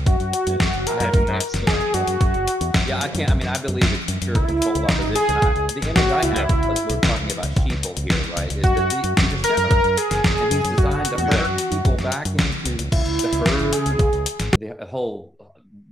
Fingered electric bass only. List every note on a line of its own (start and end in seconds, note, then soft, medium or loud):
0.06 0.18 F#2 medium
0.20 0.32 F#2 medium
0.47 0.58 F#2 medium
0.60 0.72 F#2 medium
0.74 0.85 F#1 medium
1.00 1.12 F#2 medium
1.14 1.25 F#2 loud
1.27 1.39 F#2 medium
1.54 1.65 F#1 medium
1.67 1.79 F#1 medium
1.94 2.06 F#2 medium
2.07 2.19 F#2 medium
2.21 2.32 F#2 medium
2.34 2.46 F#1 medium
2.61 2.72 E2 medium
2.74 2.86 F#2 loud
2.88 2.99 F#2 medium
3.14 3.26 F#2 medium
3.28 3.40 F#2 medium
3.41 3.53 F#2 medium
3.68 3.80 F#2 medium
3.81 3.93 F#2 medium
4.08 4.20 F#2 medium
4.22 4.33 F#2 medium
4.35 4.47 C#2 loud
4.48 4.60 C#2 medium
4.75 4.87 C#2 medium
4.89 5.00 C#2 medium
5.02 5.14 G#1 medium
5.29 5.40 C#2 medium
5.42 5.54 C#2 loud
5.56 5.67 C#2 medium
5.82 5.94 G#1 medium
5.96 6.07 G#1 medium
6.23 6.34 C#2 medium
6.36 6.48 C#2 medium
6.49 6.61 C#2 loud
6.63 6.74 G#1 medium
6.90 7.01 B1 medium
7.03 7.15 C#2 loud
7.16 7.28 C#2 medium
7.43 7.55 C#2 medium
7.57 7.68 C#2 loud
7.70 7.82 C#2 medium
7.97 8.08 C#2 medium
8.10 8.22 C#2 medium
8.37 8.48 C#2 medium
8.50 8.62 C#2 medium
8.64 8.75 F#2 medium
8.77 8.89 F#2 medium
9.04 9.15 F#2 medium
9.17 9.29 F#2 medium
9.31 9.42 F#1 medium
9.57 9.69 F#2 medium
9.71 9.82 F#2 loud
9.84 9.96 F#2 medium
10.11 10.23 F#1 medium
10.24 10.36 F#1 loud
10.51 10.63 F#2 medium
10.64 10.76 F#2 medium
10.78 10.89 F#2 medium
10.91 11.03 F#1 medium
11.18 11.30 E2 medium
11.31 11.43 F#2 loud
11.45 11.56 F#2 medium
11.72 11.83 F#2 medium
11.85 11.97 F#2 loud
11.98 12.10 F#2 medium
12.25 12.37 F#2 medium
12.39 12.50 C#2 medium
12.65 12.77 C#2 medium
12.79 12.90 C#2 medium
12.92 13.04 C#2 loud
13.06 13.17 C#2 medium
13.32 13.44 C#2 medium
13.46 13.57 C#2 medium
13.59 13.71 G#1 medium
13.86 13.98 C#2 medium
13.99 14.11 C#2 loud
14.13 14.24 C#2 medium
14.40 14.51 G#1 medium